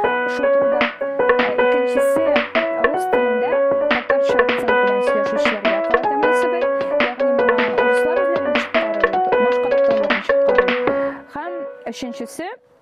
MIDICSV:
0, 0, Header, 1, 4, 480
1, 0, Start_track
1, 0, Tempo, 387097
1, 43, Time_signature, 4, 2, 24, 8
1, 15335, End_track
2, 0, Start_track
2, 0, Title_t, "Grand piano"
2, 0, Program_c, 0, 0
2, 46, Note_on_c, 0, 71, 97
2, 55, Note_on_c, 0, 59, 80
2, 496, Note_off_c, 0, 71, 0
2, 501, Note_off_c, 0, 59, 0
2, 531, Note_on_c, 0, 73, 89
2, 540, Note_on_c, 0, 61, 67
2, 866, Note_off_c, 0, 73, 0
2, 871, Note_off_c, 0, 61, 0
2, 887, Note_on_c, 0, 74, 78
2, 898, Note_on_c, 0, 62, 57
2, 992, Note_off_c, 0, 74, 0
2, 998, Note_off_c, 0, 62, 0
2, 1248, Note_on_c, 0, 73, 76
2, 1257, Note_on_c, 0, 61, 57
2, 1459, Note_off_c, 0, 73, 0
2, 1464, Note_off_c, 0, 61, 0
2, 1476, Note_on_c, 0, 71, 87
2, 1486, Note_on_c, 0, 59, 58
2, 1931, Note_off_c, 0, 71, 0
2, 1936, Note_off_c, 0, 59, 0
2, 1964, Note_on_c, 0, 71, 110
2, 1974, Note_on_c, 0, 59, 83
2, 2415, Note_off_c, 0, 71, 0
2, 2421, Note_off_c, 0, 59, 0
2, 2437, Note_on_c, 0, 73, 92
2, 2447, Note_on_c, 0, 61, 72
2, 2779, Note_off_c, 0, 73, 0
2, 2784, Note_off_c, 0, 61, 0
2, 2803, Note_on_c, 0, 74, 84
2, 2813, Note_on_c, 0, 62, 69
2, 2910, Note_off_c, 0, 74, 0
2, 2915, Note_off_c, 0, 62, 0
2, 3166, Note_on_c, 0, 76, 74
2, 3176, Note_on_c, 0, 64, 58
2, 3616, Note_off_c, 0, 76, 0
2, 3621, Note_off_c, 0, 64, 0
2, 3643, Note_on_c, 0, 78, 76
2, 3652, Note_on_c, 0, 66, 62
2, 3856, Note_off_c, 0, 78, 0
2, 3861, Note_off_c, 0, 66, 0
2, 3877, Note_on_c, 0, 71, 102
2, 3888, Note_on_c, 0, 59, 72
2, 4332, Note_off_c, 0, 71, 0
2, 4337, Note_off_c, 0, 59, 0
2, 4362, Note_on_c, 0, 73, 88
2, 4372, Note_on_c, 0, 61, 71
2, 4701, Note_off_c, 0, 73, 0
2, 4706, Note_off_c, 0, 61, 0
2, 4719, Note_on_c, 0, 74, 73
2, 4729, Note_on_c, 0, 62, 62
2, 4828, Note_off_c, 0, 74, 0
2, 4833, Note_off_c, 0, 62, 0
2, 5077, Note_on_c, 0, 73, 76
2, 5086, Note_on_c, 0, 61, 60
2, 5293, Note_off_c, 0, 73, 0
2, 5298, Note_off_c, 0, 61, 0
2, 5319, Note_on_c, 0, 71, 76
2, 5329, Note_on_c, 0, 59, 62
2, 5772, Note_off_c, 0, 71, 0
2, 5778, Note_off_c, 0, 59, 0
2, 5805, Note_on_c, 0, 71, 103
2, 5815, Note_on_c, 0, 59, 85
2, 6256, Note_off_c, 0, 71, 0
2, 6261, Note_off_c, 0, 59, 0
2, 6289, Note_on_c, 0, 73, 97
2, 6299, Note_on_c, 0, 61, 77
2, 6625, Note_off_c, 0, 73, 0
2, 6630, Note_off_c, 0, 61, 0
2, 6643, Note_on_c, 0, 74, 87
2, 6653, Note_on_c, 0, 62, 69
2, 6750, Note_off_c, 0, 74, 0
2, 6755, Note_off_c, 0, 62, 0
2, 7005, Note_on_c, 0, 76, 71
2, 7015, Note_on_c, 0, 64, 56
2, 7456, Note_off_c, 0, 76, 0
2, 7461, Note_off_c, 0, 64, 0
2, 7490, Note_on_c, 0, 80, 77
2, 7500, Note_on_c, 0, 68, 61
2, 7700, Note_off_c, 0, 80, 0
2, 7705, Note_off_c, 0, 68, 0
2, 7726, Note_on_c, 0, 71, 99
2, 7736, Note_on_c, 0, 59, 80
2, 8176, Note_off_c, 0, 71, 0
2, 8182, Note_off_c, 0, 59, 0
2, 8210, Note_on_c, 0, 73, 87
2, 8220, Note_on_c, 0, 61, 64
2, 8545, Note_off_c, 0, 73, 0
2, 8551, Note_off_c, 0, 61, 0
2, 8568, Note_on_c, 0, 74, 75
2, 8577, Note_on_c, 0, 62, 57
2, 8672, Note_off_c, 0, 74, 0
2, 8678, Note_off_c, 0, 62, 0
2, 8927, Note_on_c, 0, 73, 77
2, 8937, Note_on_c, 0, 61, 63
2, 9138, Note_off_c, 0, 73, 0
2, 9144, Note_off_c, 0, 61, 0
2, 9157, Note_on_c, 0, 71, 85
2, 9167, Note_on_c, 0, 59, 60
2, 9611, Note_off_c, 0, 71, 0
2, 9617, Note_off_c, 0, 59, 0
2, 9644, Note_on_c, 0, 71, 110
2, 9654, Note_on_c, 0, 59, 85
2, 10095, Note_off_c, 0, 71, 0
2, 10100, Note_off_c, 0, 59, 0
2, 10117, Note_on_c, 0, 73, 93
2, 10127, Note_on_c, 0, 61, 72
2, 10459, Note_off_c, 0, 73, 0
2, 10464, Note_off_c, 0, 61, 0
2, 10482, Note_on_c, 0, 74, 89
2, 10492, Note_on_c, 0, 62, 68
2, 10589, Note_off_c, 0, 74, 0
2, 10595, Note_off_c, 0, 62, 0
2, 10845, Note_on_c, 0, 76, 75
2, 10854, Note_on_c, 0, 64, 57
2, 11296, Note_off_c, 0, 76, 0
2, 11301, Note_off_c, 0, 64, 0
2, 11322, Note_on_c, 0, 78, 74
2, 11332, Note_on_c, 0, 66, 59
2, 11536, Note_off_c, 0, 78, 0
2, 11541, Note_off_c, 0, 66, 0
2, 11556, Note_on_c, 0, 71, 101
2, 11566, Note_on_c, 0, 59, 72
2, 12011, Note_off_c, 0, 71, 0
2, 12016, Note_off_c, 0, 59, 0
2, 12042, Note_on_c, 0, 73, 90
2, 12051, Note_on_c, 0, 61, 72
2, 12381, Note_off_c, 0, 73, 0
2, 12386, Note_off_c, 0, 61, 0
2, 12398, Note_on_c, 0, 74, 74
2, 12408, Note_on_c, 0, 62, 66
2, 12507, Note_off_c, 0, 74, 0
2, 12512, Note_off_c, 0, 62, 0
2, 12757, Note_on_c, 0, 73, 75
2, 12767, Note_on_c, 0, 61, 61
2, 12973, Note_off_c, 0, 73, 0
2, 12978, Note_off_c, 0, 61, 0
2, 12999, Note_on_c, 0, 71, 79
2, 13009, Note_on_c, 0, 59, 63
2, 13452, Note_off_c, 0, 71, 0
2, 13458, Note_off_c, 0, 59, 0
2, 13482, Note_on_c, 0, 61, 83
2, 13706, Note_off_c, 0, 61, 0
2, 15335, End_track
3, 0, Start_track
3, 0, Title_t, "808-style bass"
3, 0, Program_c, 1, 38
3, 44, Note_on_c, 1, 35, 115
3, 735, Note_off_c, 1, 35, 0
3, 763, Note_on_c, 1, 35, 106
3, 1455, Note_off_c, 1, 35, 0
3, 1483, Note_on_c, 1, 35, 107
3, 1714, Note_off_c, 1, 35, 0
3, 1722, Note_on_c, 1, 35, 102
3, 1835, Note_off_c, 1, 35, 0
3, 1843, Note_on_c, 1, 35, 99
3, 1956, Note_off_c, 1, 35, 0
3, 1963, Note_on_c, 1, 30, 112
3, 2424, Note_off_c, 1, 30, 0
3, 2683, Note_on_c, 1, 42, 106
3, 3605, Note_off_c, 1, 42, 0
3, 3644, Note_on_c, 1, 30, 105
3, 3874, Note_off_c, 1, 30, 0
3, 3884, Note_on_c, 1, 38, 113
3, 4243, Note_on_c, 1, 50, 100
3, 4262, Note_off_c, 1, 38, 0
3, 4357, Note_off_c, 1, 50, 0
3, 4603, Note_on_c, 1, 38, 106
3, 5064, Note_off_c, 1, 38, 0
3, 5323, Note_on_c, 1, 38, 108
3, 5554, Note_off_c, 1, 38, 0
3, 5563, Note_on_c, 1, 38, 103
3, 5676, Note_off_c, 1, 38, 0
3, 5683, Note_on_c, 1, 38, 99
3, 5799, Note_off_c, 1, 38, 0
3, 5804, Note_on_c, 1, 37, 115
3, 6265, Note_off_c, 1, 37, 0
3, 6524, Note_on_c, 1, 35, 106
3, 7445, Note_off_c, 1, 35, 0
3, 7484, Note_on_c, 1, 37, 107
3, 7714, Note_off_c, 1, 37, 0
3, 7724, Note_on_c, 1, 35, 119
3, 8415, Note_off_c, 1, 35, 0
3, 8444, Note_on_c, 1, 35, 108
3, 9135, Note_off_c, 1, 35, 0
3, 9164, Note_on_c, 1, 35, 105
3, 9394, Note_off_c, 1, 35, 0
3, 9403, Note_on_c, 1, 35, 103
3, 9516, Note_off_c, 1, 35, 0
3, 9523, Note_on_c, 1, 35, 101
3, 9636, Note_off_c, 1, 35, 0
3, 9643, Note_on_c, 1, 30, 116
3, 10104, Note_off_c, 1, 30, 0
3, 10363, Note_on_c, 1, 42, 108
3, 11285, Note_off_c, 1, 42, 0
3, 11323, Note_on_c, 1, 30, 104
3, 11554, Note_off_c, 1, 30, 0
3, 11563, Note_on_c, 1, 38, 108
3, 11923, Note_on_c, 1, 50, 99
3, 11942, Note_off_c, 1, 38, 0
3, 12037, Note_off_c, 1, 50, 0
3, 12283, Note_on_c, 1, 38, 105
3, 12514, Note_off_c, 1, 38, 0
3, 13483, Note_on_c, 1, 37, 112
3, 13930, Note_off_c, 1, 37, 0
3, 15335, End_track
4, 0, Start_track
4, 0, Title_t, "Drums"
4, 1004, Note_on_c, 9, 38, 106
4, 1128, Note_off_c, 9, 38, 0
4, 1604, Note_on_c, 9, 37, 96
4, 1724, Note_on_c, 9, 38, 100
4, 1728, Note_off_c, 9, 37, 0
4, 1848, Note_off_c, 9, 38, 0
4, 2924, Note_on_c, 9, 38, 107
4, 3048, Note_off_c, 9, 38, 0
4, 3162, Note_on_c, 9, 38, 99
4, 3286, Note_off_c, 9, 38, 0
4, 3523, Note_on_c, 9, 37, 102
4, 3647, Note_off_c, 9, 37, 0
4, 4844, Note_on_c, 9, 38, 106
4, 4968, Note_off_c, 9, 38, 0
4, 5083, Note_on_c, 9, 37, 70
4, 5207, Note_off_c, 9, 37, 0
4, 5444, Note_on_c, 9, 37, 102
4, 5564, Note_on_c, 9, 38, 100
4, 5568, Note_off_c, 9, 37, 0
4, 5688, Note_off_c, 9, 38, 0
4, 5804, Note_on_c, 9, 42, 91
4, 5928, Note_off_c, 9, 42, 0
4, 6044, Note_on_c, 9, 42, 83
4, 6168, Note_off_c, 9, 42, 0
4, 6284, Note_on_c, 9, 42, 65
4, 6408, Note_off_c, 9, 42, 0
4, 6524, Note_on_c, 9, 42, 82
4, 6648, Note_off_c, 9, 42, 0
4, 6764, Note_on_c, 9, 38, 112
4, 6764, Note_on_c, 9, 42, 70
4, 6888, Note_off_c, 9, 38, 0
4, 6888, Note_off_c, 9, 42, 0
4, 7003, Note_on_c, 9, 38, 102
4, 7004, Note_on_c, 9, 42, 87
4, 7127, Note_off_c, 9, 38, 0
4, 7128, Note_off_c, 9, 42, 0
4, 7244, Note_on_c, 9, 42, 42
4, 7324, Note_off_c, 9, 42, 0
4, 7324, Note_on_c, 9, 42, 56
4, 7364, Note_on_c, 9, 37, 102
4, 7404, Note_off_c, 9, 42, 0
4, 7404, Note_on_c, 9, 42, 66
4, 7484, Note_off_c, 9, 42, 0
4, 7484, Note_on_c, 9, 42, 85
4, 7488, Note_off_c, 9, 37, 0
4, 7608, Note_off_c, 9, 42, 0
4, 7724, Note_on_c, 9, 42, 90
4, 7848, Note_off_c, 9, 42, 0
4, 7964, Note_on_c, 9, 42, 83
4, 8088, Note_off_c, 9, 42, 0
4, 8204, Note_on_c, 9, 42, 66
4, 8328, Note_off_c, 9, 42, 0
4, 8444, Note_on_c, 9, 42, 86
4, 8568, Note_off_c, 9, 42, 0
4, 8683, Note_on_c, 9, 42, 68
4, 8684, Note_on_c, 9, 38, 109
4, 8807, Note_off_c, 9, 42, 0
4, 8808, Note_off_c, 9, 38, 0
4, 8924, Note_on_c, 9, 42, 87
4, 9048, Note_off_c, 9, 42, 0
4, 9164, Note_on_c, 9, 42, 67
4, 9283, Note_on_c, 9, 37, 100
4, 9288, Note_off_c, 9, 42, 0
4, 9404, Note_on_c, 9, 38, 100
4, 9404, Note_on_c, 9, 46, 64
4, 9407, Note_off_c, 9, 37, 0
4, 9528, Note_off_c, 9, 38, 0
4, 9528, Note_off_c, 9, 46, 0
4, 9644, Note_on_c, 9, 42, 93
4, 9768, Note_off_c, 9, 42, 0
4, 9884, Note_on_c, 9, 42, 81
4, 10008, Note_off_c, 9, 42, 0
4, 10123, Note_on_c, 9, 42, 66
4, 10247, Note_off_c, 9, 42, 0
4, 10363, Note_on_c, 9, 42, 83
4, 10487, Note_off_c, 9, 42, 0
4, 10603, Note_on_c, 9, 38, 110
4, 10603, Note_on_c, 9, 42, 73
4, 10727, Note_off_c, 9, 38, 0
4, 10727, Note_off_c, 9, 42, 0
4, 10843, Note_on_c, 9, 38, 99
4, 10843, Note_on_c, 9, 42, 89
4, 10967, Note_off_c, 9, 38, 0
4, 10967, Note_off_c, 9, 42, 0
4, 11083, Note_on_c, 9, 42, 43
4, 11164, Note_off_c, 9, 42, 0
4, 11164, Note_on_c, 9, 42, 55
4, 11203, Note_on_c, 9, 37, 101
4, 11244, Note_off_c, 9, 42, 0
4, 11244, Note_on_c, 9, 42, 67
4, 11324, Note_off_c, 9, 42, 0
4, 11324, Note_on_c, 9, 42, 84
4, 11327, Note_off_c, 9, 37, 0
4, 11448, Note_off_c, 9, 42, 0
4, 11564, Note_on_c, 9, 42, 89
4, 11688, Note_off_c, 9, 42, 0
4, 11803, Note_on_c, 9, 42, 83
4, 11927, Note_off_c, 9, 42, 0
4, 12043, Note_on_c, 9, 42, 69
4, 12123, Note_off_c, 9, 42, 0
4, 12123, Note_on_c, 9, 42, 52
4, 12203, Note_off_c, 9, 42, 0
4, 12203, Note_on_c, 9, 42, 38
4, 12283, Note_off_c, 9, 42, 0
4, 12283, Note_on_c, 9, 42, 53
4, 12283, Note_on_c, 9, 46, 67
4, 12363, Note_off_c, 9, 42, 0
4, 12363, Note_on_c, 9, 42, 69
4, 12407, Note_off_c, 9, 46, 0
4, 12443, Note_off_c, 9, 42, 0
4, 12443, Note_on_c, 9, 42, 90
4, 12523, Note_off_c, 9, 42, 0
4, 12523, Note_on_c, 9, 38, 106
4, 12523, Note_on_c, 9, 42, 71
4, 12647, Note_off_c, 9, 38, 0
4, 12647, Note_off_c, 9, 42, 0
4, 12762, Note_on_c, 9, 37, 71
4, 12763, Note_on_c, 9, 42, 88
4, 12886, Note_off_c, 9, 37, 0
4, 12887, Note_off_c, 9, 42, 0
4, 13003, Note_on_c, 9, 42, 66
4, 13083, Note_off_c, 9, 42, 0
4, 13083, Note_on_c, 9, 42, 54
4, 13123, Note_on_c, 9, 37, 99
4, 13163, Note_off_c, 9, 42, 0
4, 13163, Note_on_c, 9, 42, 37
4, 13243, Note_on_c, 9, 38, 104
4, 13247, Note_off_c, 9, 37, 0
4, 13287, Note_off_c, 9, 42, 0
4, 13367, Note_off_c, 9, 38, 0
4, 13483, Note_on_c, 9, 36, 105
4, 13483, Note_on_c, 9, 43, 103
4, 13607, Note_off_c, 9, 36, 0
4, 13607, Note_off_c, 9, 43, 0
4, 15335, End_track
0, 0, End_of_file